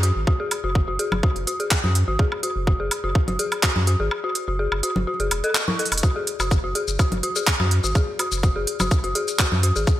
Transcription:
0.00 0.12 F#2 medium
0.00 0.09 F#4 medium
0.00 closed hi-hat medium
0.16 0.25 G#1 medium
0.27 0.31 F#4 medium
0.27 kick loud
0.40 0.45 G#4 medium
0.51 closed hi-hat medium
0.51 high woodblock medium
0.51 low woodblock soft
0.64 0.84 F#1 loud
0.64 0.69 F#4 medium
0.75 kick loud
0.88 0.97 F#1 medium
0.88 0.91 F#4 medium
0.99 1.05 G#4 medium
0.99 closed hi-hat medium
1.12 1.21 F#1 medium
1.12 low conga medium
1.12 high woodblock medium
1.12 low woodblock soft
1.23 1.29 F#4 medium
1.23 kick loud
1.36 1.45 F#1 medium
1.36 closed hi-hat soft
1.47 1.51 F#4 medium
1.47 closed hi-hat medium
1.60 1.65 G#4 medium
1.60 closed hi-hat soft
1.71 kick loud
1.71 clap loud
1.71 high woodblock medium
1.71 low woodblock soft
1.84 2.04 F#2 medium
1.84 1.89 F#4 medium
1.84 low conga medium
1.95 closed hi-hat medium
2.08 2.17 G#1 medium
2.08 2.11 F#4 medium
2.19 2.25 G#4 medium
2.19 kick loud
2.32 high woodblock medium
2.32 low woodblock soft
2.43 2.49 F#4 medium
2.43 closed hi-hat medium
2.56 2.76 F#1 loud
2.67 2.71 F#4 medium
2.67 kick loud
2.80 2.89 F#1 medium
2.80 2.85 G#4 medium
2.91 closed hi-hat medium
2.91 high woodblock medium
2.91 low woodblock soft
3.04 3.13 F#1 medium
3.04 3.09 F#4 medium
3.15 kick loud
3.28 3.37 F#1 medium
3.28 3.31 F#4 medium
3.28 closed hi-hat soft
3.28 low conga medium
3.39 3.45 G#4 medium
3.39 closed hi-hat medium
3.52 closed hi-hat soft
3.52 high woodblock medium
3.52 low woodblock soft
3.63 3.69 F#4 medium
3.63 kick loud
3.63 clap loud
3.76 3.96 F#2 medium
3.76 low conga medium
3.87 3.91 F#4 medium
3.87 closed hi-hat medium
4.00 4.09 G#1 medium
4.00 4.05 G#4 medium
4.11 high woodblock medium
4.11 low woodblock soft
4.24 4.29 F#4 medium
4.35 closed hi-hat medium
4.48 4.68 F#1 loud
4.48 4.51 F#4 medium
4.59 4.65 G#4 medium
4.72 4.81 F#1 medium
4.72 high woodblock medium
4.72 low woodblock soft
4.83 4.89 F#4 medium
4.83 closed hi-hat medium
4.96 5.05 F#1 medium
4.96 low conga medium
5.07 5.11 F#4 medium
5.20 5.29 F#1 medium
5.20 5.25 G#4 medium
5.20 closed hi-hat soft
5.31 5.42 E1 medium
5.31 closed hi-hat medium
5.31 high woodblock medium
5.31 low woodblock soft
5.44 5.49 A4 loud
5.44 closed hi-hat soft
5.55 clap loud
5.68 5.73 E4 medium
5.68 low conga medium
5.79 5.83 A4 medium
5.79 closed hi-hat medium
5.86 closed hi-hat medium
5.92 6.01 E1 medium
5.92 closed hi-hat medium
5.92 high woodblock medium
5.92 low woodblock soft
5.98 closed hi-hat medium
6.03 6.07 F#4 medium
6.03 kick loud
6.03 shaker soft
6.16 6.21 G#4 medium
6.27 closed hi-hat loud
6.40 6.60 F#1 loud
6.40 6.45 F#4 medium
6.40 high woodblock medium
6.40 low woodblock soft
6.40 shaker medium
6.51 kick loud
6.51 shaker soft
6.64 6.73 F#1 medium
6.64 6.67 F#4 medium
6.75 6.81 G#4 medium
6.75 closed hi-hat medium
6.88 6.97 F#1 medium
6.88 shaker medium
6.99 7.05 F#4 medium
6.99 kick loud
6.99 high woodblock medium
6.99 low woodblock soft
6.99 shaker soft
7.12 7.21 F#1 medium
7.12 closed hi-hat soft
7.12 low conga medium
7.23 7.27 F#4 medium
7.23 closed hi-hat medium
7.36 7.41 G#4 medium
7.36 closed hi-hat soft
7.36 shaker medium
7.47 kick loud
7.47 clap loud
7.47 shaker soft
7.60 7.80 F#2 medium
7.60 7.65 F#4 medium
7.60 low conga medium
7.60 high woodblock medium
7.60 low woodblock soft
7.71 closed hi-hat medium
7.84 7.94 G#1 medium
7.84 7.87 F#4 medium
7.84 shaker medium
7.95 8.01 G#4 medium
7.95 kick loud
7.95 shaker soft
8.19 8.25 F#4 medium
8.19 closed hi-hat medium
8.19 high woodblock medium
8.19 low woodblock soft
8.32 8.52 F#1 loud
8.32 shaker medium
8.43 8.47 F#4 medium
8.43 kick loud
8.43 shaker soft
8.56 8.65 F#1 medium
8.56 8.61 G#4 medium
8.67 closed hi-hat medium
8.80 8.89 F#1 medium
8.80 8.85 F#4 medium
8.80 low conga medium
8.80 high woodblock medium
8.80 low woodblock soft
8.80 shaker medium
8.91 kick loud
8.91 shaker soft
9.04 9.14 F#1 medium
9.04 9.07 F#4 medium
9.04 closed hi-hat soft
9.15 9.21 G#4 medium
9.15 closed hi-hat loud
9.28 closed hi-hat soft
9.28 shaker medium
9.39 9.45 F#4 medium
9.39 kick loud
9.39 clap loud
9.39 high woodblock medium
9.39 low woodblock soft
9.39 shaker soft
9.52 9.72 F#2 medium
9.52 low conga medium
9.63 9.67 F#4 medium
9.63 closed hi-hat medium
9.76 9.85 G#1 medium
9.76 9.81 G#4 medium
9.76 shaker medium
9.87 kick loud
9.87 shaker soft

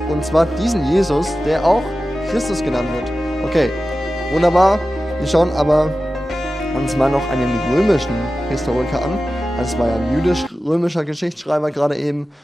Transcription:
0.00 0.90 C2 medium
0.00 0.37 C4 medium
0.00 0.22 D#4 medium
0.00 0.66 D#4 loud
0.00 0.07 F4 medium
0.00 0.81 G#4 loud
0.00 0.96 C5 medium
0.07 0.21 F4 medium
0.22 0.35 D#4 medium
0.37 0.50 C4 medium
0.51 0.65 D#4 medium
0.66 0.80 F4 medium
0.81 0.89 G#4 medium
0.95 1.49 G#1 loud
0.95 1.10 C5 medium
1.10 1.24 G#4 loud
1.25 2.14 D4 loud
1.25 1.39 F4 medium
1.40 1.54 D#4 medium
1.54 2.97 G1 loud
1.54 1.69 C4 medium
1.70 1.84 D#4 medium
1.85 1.98 G4 medium
2.00 2.13 G4 medium
2.13 2.73 D#4 loud
2.13 2.28 D#5 medium
2.29 2.43 C5 loud
2.44 2.58 G4 medium
2.58 2.73 D#4 medium
2.72 2.87 C4 medium
2.72 3.02 F4 loud
2.88 3.02 D#4 medium
3.01 4.53 A#1 medium
3.01 3.63 D#4 loud
3.01 3.17 G4 medium
3.17 3.26 C5 medium
3.32 3.47 D#5 medium
3.47 3.61 C5 loud
3.61 5.40 G4 loud
3.61 3.76 G4 medium
3.76 3.91 D#4 medium
3.91 4.06 C4 medium
4.07 4.21 D#4 medium
4.21 4.35 G4 medium
4.36 4.50 G4 medium
4.51 5.64 C2 medium
4.51 4.66 D#5 medium
4.66 4.80 C5 medium
4.81 4.95 G4 medium
4.96 5.10 D#4 medium
5.11 5.25 C4 medium
5.26 5.39 D#4 medium
5.40 5.55 D#4 medium
5.55 5.69 G5 medium
5.70 6.24 G1 loud
5.70 5.79 D#5 medium
5.85 5.99 C4 medium
6.00 6.14 D#5 medium
6.15 6.29 C5 loud
6.29 7.72 G#1 loud
6.29 6.44 C4 medium
6.29 6.62 F4 loud
6.44 6.58 D#4 medium
6.59 7.20 D#4 loud
6.59 6.72 F4 medium
6.74 6.88 F4 medium
6.88 7.03 C5 medium
7.04 7.18 G#4 loud
7.19 7.33 F4 medium
7.19 8.10 F4 loud
7.34 7.48 D#4 medium
7.49 7.63 C4 medium
7.63 7.78 D#4 medium
7.78 9.28 A#1 medium
7.78 7.92 C4 medium
7.93 8.02 G#4 medium
8.08 8.68 D4 loud
8.08 8.22 C5 medium
8.23 8.37 G#4 loud
8.37 8.52 F4 medium
8.52 8.67 D#4 medium
8.67 8.81 C4 medium
8.67 9.29 C4 loud
8.82 8.96 D#4 medium
8.97 9.11 F4 medium
9.12 9.26 F4 medium
9.26 10.40 C2 medium
9.26 9.88 A#3 loud
9.26 9.41 C5 medium
9.42 9.56 G#4 loud
9.57 9.71 F4 medium
9.72 9.86 D#4 medium
9.87 10.01 C4 medium
9.87 10.47 C4 loud
10.02 10.16 D#4 medium
10.17 10.31 C4 loud
10.31 10.39 G#4 medium

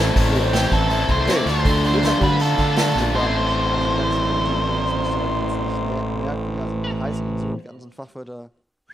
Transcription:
0.00 0.15 A1 medium
0.00 0.14 A2 medium
0.00 0.15 E3 medium
0.00 0.15 A3 medium
0.00 0.16 C4 medium
0.00 0.15 E4 medium
0.00 0.14 A4 medium
0.00 0.16 A4 medium
0.00 0.16 C5 medium
0.00 0.16 E5 medium
0.00 0.16 C6 medium
0.15 0.65 A1 medium
0.15 0.51 A2 medium
0.15 0.52 E3 medium
0.15 0.54 A3 medium
0.15 0.54 C4 medium
0.15 0.54 E4 medium
0.15 kick loud
0.15 open hi-hat medium
0.35 1.26 C4 medium
0.35 open hi-hat soft
0.52 1.09 A2 medium
0.52 0.88 E3 loud
0.52 0.90 A3 medium
0.52 0.90 C4 medium
0.52 0.91 E4 medium
0.52 0.73 G4 medium
0.52 snare medium
0.52 open hi-hat medium
0.72 1.05 A1 medium
0.72 1.46 E3 medium
0.72 1.07 A4 medium
0.72 kick medium
0.72 open hi-hat soft
0.90 1.26 E3 medium
0.90 1.10 A3 medium
0.90 1.08 C4 medium
0.90 1.07 E4 medium
0.90 open hi-hat medium
1.08 1.26 C2 medium
1.08 1.28 A3 soft
1.08 1.28 C4 medium
1.08 1.29 E4 medium
1.08 2.59 A4 medium
1.08 1.30 C5 medium
1.08 kick medium
1.08 open hi-hat soft
1.27 1.45 E3 medium
1.27 1.48 A3 medium
1.27 1.46 C4 medium
1.27 1.46 E4 medium
1.27 1.48 D5 medium
1.27 snare loud
1.27 open hi-hat medium
1.46 2.12 D2 medium
1.46 1.64 D3 medium
1.46 1.65 A3 medium
1.46 1.66 D4 medium
1.46 1.67 F4 medium
1.46 1.83 C5 medium
1.46 snare soft
1.46 open hi-hat soft
1.65 2.01 D3 medium
1.65 2.02 A3 medium
1.65 2.03 D4 medium
1.65 2.04 F4 medium
1.65 kick medium
1.65 open hi-hat medium
1.84 2.76 D4 medium
1.84 2.20 C5 medium
1.84 open hi-hat soft
2.03 2.38 D3 medium
2.03 2.40 A3 medium
2.03 2.41 D4 medium
2.03 2.41 F4 medium
2.03 snare medium
2.03 open hi-hat medium
2.21 2.55 D3 medium
2.21 2.95 D3 medium
2.21 2.41 B4 medium
2.21 kick medium
2.21 open hi-hat soft
2.40 2.75 D3 medium
2.40 2.60 A3 medium
2.40 2.58 D4 medium
2.40 2.57 F4 medium
2.40 2.97 A4 medium
2.40 open hi-hat medium
2.58 2.92 D3 medium
2.58 2.76 A3 medium
2.58 2.77 D4 medium
2.58 2.78 F4 medium
2.58 3.15 A4 medium
2.58 kick medium
2.58 open hi-hat soft
2.76 3.13 D3 medium
2.76 2.98 A3 medium
2.76 2.96 D4 medium
2.76 2.95 F4 medium
2.76 snare loud
2.76 open hi-hat medium
2.95 3.12 A#1 medium
2.95 3.14 D3 medium
2.95 3.15 A3 soft
2.95 3.15 D4 medium
2.95 3.14 F4 medium
2.95 snare soft
2.95 open hi-hat soft
3.14 7.50 A1 medium
3.14 7.56 A2 medium
3.14 7.57 E3 medium
3.14 7.57 A3 medium
3.14 7.57 A4 medium
3.14 6.91 C5 medium
3.18 7.59 C4 medium
3.18 7.59 E4 medium

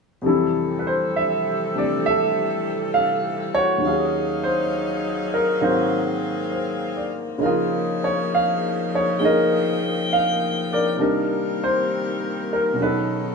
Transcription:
0.22 3.82 F2 soft
0.22 1.73 C3 soft
0.22 3.80 C3 medium
0.22 3.80 E3 medium
0.22 3.83 G3 soft
0.22 3.80 G3 medium
0.22 3.80 A4 medium
0.26 3.84 E3 soft
0.26 2.02 E4 medium
0.26 2.08 A4 soft
0.79 0.87 B4 medium
0.87 1.13 C5 medium
1.16 1.78 E5 medium
1.74 3.83 C3 soft
1.74 3.83 A3 soft
1.74 3.84 D4 soft
1.74 2.04 D5 medium
2.06 3.82 A4 medium
2.06 2.97 E5 medium
2.94 3.50 F5 medium
3.55 5.31 F#4 medium
3.55 4.40 C#5 loud
3.78 5.59 D#2 soft
3.78 5.60 D#3 soft
3.83 5.60 F#3 soft
3.83 7.25 F#3 medium
3.83 5.63 C#4 soft
3.83 5.61 C#4 medium
3.83 5.61 D#4 medium
3.83 7.25 G#4 medium
3.83 5.61 F5 medium
3.87 5.65 G#4 soft
3.87 5.61 F5 soft
4.44 5.36 C5 medium
5.34 5.60 A#4 medium
5.61 7.40 G#2 soft
5.61 7.41 D#3 soft
5.61 7.40 F#3 soft
5.61 12.75 A#3 medium
5.61 7.41 C4 soft
5.61 7.25 C4 medium
5.61 7.41 A#4 medium
5.61 6.50 C5 medium
5.61 7.41 F5 soft
5.61 7.25 F5 medium
5.67 7.39 F#4 medium
6.52 7.22 C5 soft
6.96 7.59 D5 soft
7.38 10.97 C#3 soft
7.38 10.96 C#3 medium
7.38 9.18 G#3 soft
7.38 9.19 D#4 soft
7.38 7.44 F4 soft
7.38 9.18 G#4 medium
7.42 10.96 F3 medium
7.42 10.96 D#4 medium
7.42 9.18 F4 medium
7.42 9.24 A#4 soft
8.04 8.30 C#5 medium
8.35 8.89 F5 medium
8.95 9.23 C#5 medium
9.19 10.98 G#3 soft
9.19 10.99 A#3 soft
9.19 10.99 D#4 soft
9.19 11.00 G#4 soft
9.19 10.97 G5 medium
9.25 10.72 A#4 medium
9.25 10.14 D#5 medium
10.13 10.73 F5 medium
10.73 11.00 A#4 medium
10.73 11.57 D5 medium
10.96 12.77 C3 soft
10.96 13.34 D#3 medium
10.96 12.78 G3 soft
10.96 12.76 G3 medium
10.96 12.76 C4 medium
10.96 12.78 D4 soft
10.96 12.76 A#4 medium
11.01 12.79 D#4 soft
11.01 12.51 A#4 medium
11.64 12.54 C5 medium
12.53 12.81 A#4 medium
12.73 13.34 B2 soft
12.73 13.34 F#3 soft
12.78 13.34 C#3 medium
12.78 13.34 F#3 medium
12.78 13.34 B3 medium
12.78 13.34 C#4 soft
12.78 13.34 D#4 soft
12.78 13.34 A4 medium
12.78 13.34 B4 medium
12.84 13.34 A4 soft

